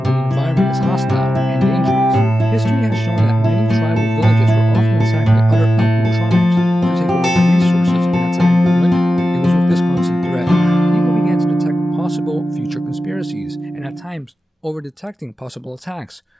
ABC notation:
X:1
M:4/4
L:1/16
Q:"Swing 16ths" 1/4=115
K:Dm
V:1 name="Steel-string acoustic guitar"
C,2 E2 G,2 C2 C,2 E2 G,2 G2 | [A,,A]2 E2 A,2 A2 A,,2 E2 A,2 A2 | [A,,A]2 E2 A,2 A2 A,,2 E2 A,2 A2 | [F,A]2 F2 C2 G A F,2 F2 C2 A2 |
[F,A]2 F2 C2 A2 F,2 F2 C2 A2 | [D,F,DFA]16- | [D,F,DFA]16 |]